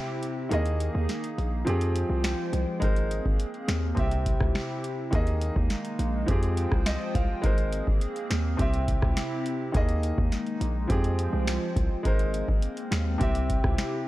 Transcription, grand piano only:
Already playing: C3 C4 G4 E5
0.49 D#3 A#3 G#4
0.53 D#5
1.65 F3 C4 G4
1.69 G#4
2.80 G#3 D#4 A#4
2.84 C5
3.95 C3 C4 G4
3.99 E5
5.11 D#3 A#3 G#4
5.15 D#5
6.26 F3 C4 G4
6.30 G#4
6.86 D#5
7.15 F5
7.42 G#3 D#4 A#4
7.46 C5
8.57 C3 C4 G4
8.61 E5
9.72 D#3 A#3 G#4
9.76 D#5
10.88 F3 C4 G4
10.92 G#4
12.03 G#3 D#4 A#4
12.07 C5
13.18 C3 C4 G4
13.22 E5

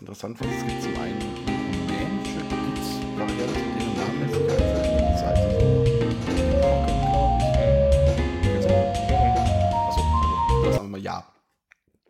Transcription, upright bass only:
4.58 F2
4.72 muted upright bass stroke
4.84 D#2
5.09 F2
5.16 D#2
5.26 C2
5.35 G2
5.60 C3
5.85 A#2
6.11 F2
6.37 D#2
6.62 C#2
6.88 G#1
7.14 A#1
7.40 C2
7.66 C#2
7.92 D#2
8.17 F2
8.43 G2
8.69 F#2
8.95 G#2
9.19 A#2
9.45 F#2
9.71 G2
9.96 D#2
10.23 E2
10.48 C2
10.74 F1

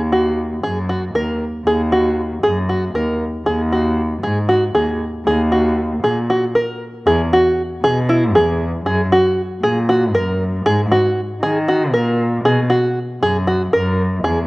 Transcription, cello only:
Already playing: D#2
0.64 F#2
1.14 D#2
1.66 D#2
2.44 F#2
2.95 D#2
3.46 D#2
4.23 G#2
4.75 D#2
5.26 D#2
6.03 A#2
7.06 E2
7.84 B2
8.35 E2
8.85 F#2
9.62 A#2
10.14 F#2
10.66 G#2
11.42 D#3
11.93 A#2
12.44 B2
13.22 F#2
13.73 F#2
14.24 E2

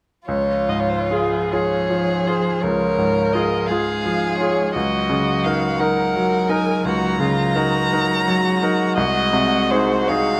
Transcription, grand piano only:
0.28 C#2
0.69 G#2
1.11 F4 G#4
1.53 F4 G#4
1.90 F3
2.27 F4 G#4
2.63 C#2
2.98 G#2
3.35 F4 G#4
3.71 F4 G#4
4.05 F3
4.40 F4 G#4
4.76 C#2
5.09 C#3
5.45 D#4 A#4
5.79 D#4 A#4
6.16 F#3
6.49 D#4 A#4
6.85 C#2
7.20 C#3
7.55 D#4 A#4
7.93 D#4 A#4
8.28 F#3
8.62 D#4 A#4
8.97 C2
9.33 C3
9.72 D#4 G#4
10.09 D#4 G#4

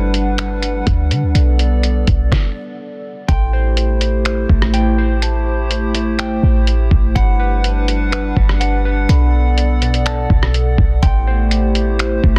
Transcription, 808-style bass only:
Already playing: G1
0.87 D2
1.11 D3
1.23 D2
1.35 B1
2.08 B1
3.29 A1
4.49 A1
6.43 A1
6.91 A1
7.16 G1
8.37 G1
9.09 B1
10.30 B1
10.78 B1
11.03 A1
12.24 A1

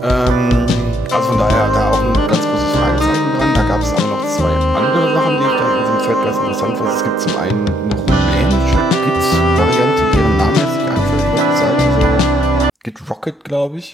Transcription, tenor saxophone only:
1.12 C4
2.18 D4
2.28 D#4
2.35 D4
3.01 D#4
3.41 D#4
3.82 D4
4.00 C4
4.23 D4
4.41 C4
8.11 D4
8.53 E4
8.93 G4
9.58 A4
10.17 G4
10.58 E4
10.92 E4
10.99 D4

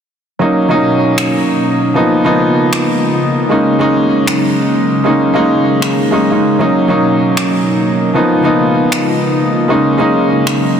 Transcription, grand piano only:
0.39 F#3 A#3 C#4 D#4
0.69 F#3 A#3 C#4 D#4
1.94 F3 A#3 B3 D#4
2.24 F3 A#3 B3 D#4
3.49 G#3 A#3 C#4 D#4
3.79 G#3 A#3 C#4 D#4
5.04 G#3 A#3 C#4 D#4
5.34 G#3 A#3 C#4 D#4
6.11 G#3 A#3 C#4 D#4
6.30 G#3 A#3 C#4 D#4
6.59 F#3 A#3 C#4 D#4
6.88 F#3 A#3 C#4 D#4
8.14 F3 A#3 B3 D#4
8.43 F3 A#3 B3 D#4
9.68 G#3 A#3 C#4 D#4
9.98 G#3 A#3 C#4 D#4

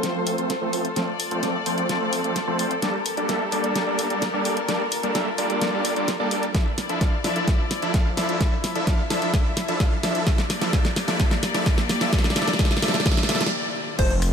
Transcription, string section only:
Already playing: F4 A4 C5
0.96 D5
2.82 G4 A#4
4.68 F4
6.54 F3 E4 D5
8.41 E5
10.27 A#3 G4 D5
13.99 C3 A3 F4

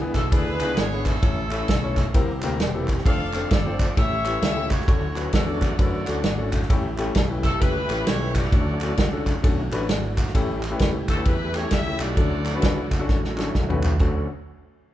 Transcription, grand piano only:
Already playing: E3
0.01 B3 D4 E4 G#4 B4
0.31 B3 D4 E4 G#4 D5
0.61 B3 D4 E4 G#4 B4
0.93 B3 D4 E4 G#4 C#5
1.23 A2 A3 C#4 E4 A4 C#5
1.51 A3 C#4 E4 A4 E5
1.83 A3 C#4 E4 A4 C#5
2.14 C3 A#3 C4 E4 G4 A#4
2.43 A#3 C4 E4 G4 A#4
2.74 A#3 C4 E4 G4 A4
3.06 A3 C4 D4 F4 A4
3.35 A3 C4 D4 F4 A4
3.66 A3 C4 D4 F4 C5
3.97 A2 A3 C#4 E4 G4 A4
4.26 A3 C#4 E4 G4 B4
4.56 A3 C#4 E4 G4 A4
4.87 D3 A3 C#4 D4 F#4 A4
5.16 A3 C#4 D4 F#4 B4
5.47 A3 C#4 D4 F#4 A4
5.79 A3 C#4 D4 F#4 B4
6.08 A3 C#4 D4 F#4 A4
6.38 A3 C#4 D4 F#4 A4
6.69 A2 A3 C#4 E4 G4 A4
6.98 A3 C#4 E4 G4 A4
7.30 A3 C#4 E4 G4 B4
7.61 A3 C#4 E4 G4 B4
7.90 A3 C#4 E4 G4 A4
8.21 A3 C#4 E4 G4 B4
8.53 D3 A3 C#4 D4 F#4 A4
8.82 A3 C#4 D4 F#4 A4
9.12 A3 C#4 D4 F#4 A4
9.43 A3 C#4 D4 F#4 A4
9.72 A3 C#4 D4 F#4 B4
9.89 D5
10.18 F#5
10.35 A2 A3 C#4 E4 G4 A4
10.71 A3 C#4 E4 G4 B4
11.17 A3 C#4 E4 G4 B4
11.54 A3 C#4 E4 G4 A4
11.86 A3 C#4 E4 G4 A4
12.17 D3 A3 C#4 D4 F#4 A4
12.54 A3 C#4 D4 F#4 B4
12.99 A3 C#4 D4 F#4 A4
13.38 A3 C#4 D4 F#4 A4
13.68 A3 C#4 D4 F#4 B4
14.00 D2 C#4 D4 F#4 A4

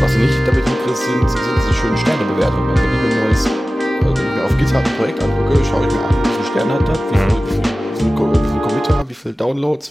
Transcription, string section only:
Already playing: G3 A#3 C4 D#4 G4
5.21 D3 F4
7.98 F3 G#3 F4 G#4

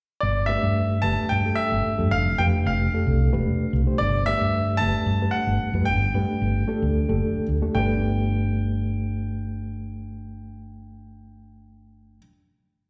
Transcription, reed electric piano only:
0.48 A3 D4 G4 B4
1.04 A3 D4 G4 B4
1.45 A3 D4 G4 A4
1.98 A3 D4 G4 A4
2.39 A3 D4 G4 B4
2.94 A3 D4 G4 A4
3.33 A3 D4 G4 B4
3.87 A3 D4 G4 C5
4.27 A3 D4 G4 B4
4.81 A3 D4 G4 B4
5.21 A3 D4 G4 B4
5.75 A3 D4 G4 B4
6.14 A3 D4 G4 B4
6.68 A3 D4 G4 A4
7.08 A3 D4 G4 A4
7.62 A3 D4 G4 A4
7.76 A3 D4 G4 B4

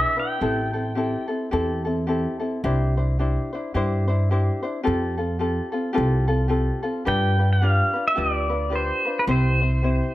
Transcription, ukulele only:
Already playing: D4 E4 G#4 B4
0.16 D4 E4 B4
0.40 C4 E4 G4 A4
0.73 C4 E4 A4
0.95 C4 E4 G4 A4
1.28 C4 E4 A4
1.51 C4 E4 G4 A4
1.85 C4 E4 A4
2.07 C4 E4 G4 A4
2.40 C4 E4 A4
2.64 D4 E4 G4 C5
2.97 D4 E4 C5
3.19 D4 E4 G4 C5
3.53 D4 E4 C5
3.74 D4 E4 G4 C5
4.08 D4 E4 C5
4.31 D4 E4 G4 C5
4.63 D4 E4 C5
4.83 C4 F4 G4 A4
5.18 C4 F4 A4
5.39 C4 F4 G4 A4
5.72 C4 F4 A4
5.93 C4 F4 G4 A4
6.28 C4 F4 A4
6.48 C4 F4 G4 A4
6.83 C4 F4 A4
7.05 D4 F4 G4 B4
7.39 D4 F4 B4
7.62 D4 F4 G4 B4
7.93 D4 F4 B4
8.15 D4 F4 G4 B4
8.49 D4 F4 B4
8.70 D4 F4 G4 B4
9.05 D4 F4 B4
9.28 C4 E4 G4 C5
9.61 C4 E4 C5
9.82 C4 E4 G4 C5

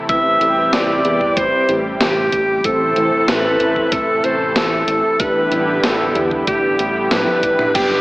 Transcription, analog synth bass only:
0.09 A1
0.41 A1
0.73 A1
1.05 E2
1.37 A1
1.69 A1
2.00 A1
2.33 A1
2.64 A1
2.96 A1
3.28 A1
3.60 A1
3.92 A1
4.24 A1
4.56 A1
4.88 A1
5.20 A1
5.51 A1
5.83 A1
6.15 E2
6.47 A1
6.79 A1
7.11 A2
7.43 A1
7.75 G1

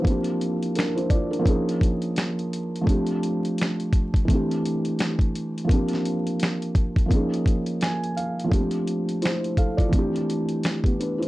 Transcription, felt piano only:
Already playing: E4 C5
0.02 F3 A#3
0.06 C4 D4
0.11 G4
0.76 D4 A#4
0.95 E4 C5
1.10 F4 D5
1.30 D4 A#4
1.39 F3 A#3
1.44 C#4 D#4
1.49 G#4
2.81 F3 A3
2.86 C4 D4
2.91 G4
4.25 E3 A3
4.30 C4 D4
4.35 G4
5.64 F3 A#3
5.70 C4 D4
5.75 G4
7.06 F3 A#3
7.11 C#4 D#4
7.15 G#4
7.82 G#5
8.17 F5
8.44 F3 A3
8.49 A#3 D4
8.54 C4 G4
9.22 E4 C5
9.58 A4 F5
9.77 F4 D5
9.89 E3 A3
9.94 C4 D4
9.99 G4
10.84 B3 G4
11.00 D4 B4
11.18 E4 C5

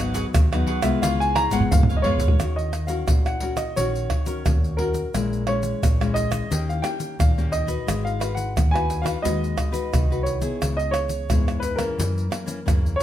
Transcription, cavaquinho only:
Already playing: F#4
0.00 G#4 B4 F#5
0.14 F#4 G#4 B4 F#5
0.52 G#4 B4 F#5
0.67 F#4 G#4 B4 F#5
1.03 F4 B4 C#5 F5
1.35 F4 B4 C#5 F5
1.52 F4 B4 C#5 F5
1.89 B4 C#5 F5
2.04 F4 B4 C#5 F5
2.20 B4 C#5 F5

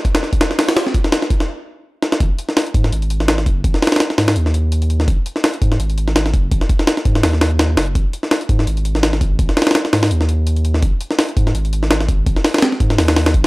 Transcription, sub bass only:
2.21 G#1
2.75 G#2
2.92 G#1
3.46 F#1
3.64 G#1
4.18 G#2
4.36 D#2
5.08 G#1
5.62 G#2
5.80 G#1
6.34 F#1
6.52 G#1
7.05 G#2
7.23 D#2
7.77 F#1
7.95 G#1
8.49 G#2
8.67 G#1
9.21 G#1
9.39 G#1
9.93 G#2
10.11 D#2
10.83 G#1
11.37 G#2
11.55 G#1
12.09 G#1
12.27 G#1
12.80 G#2
12.98 D#2
13.34 G#1

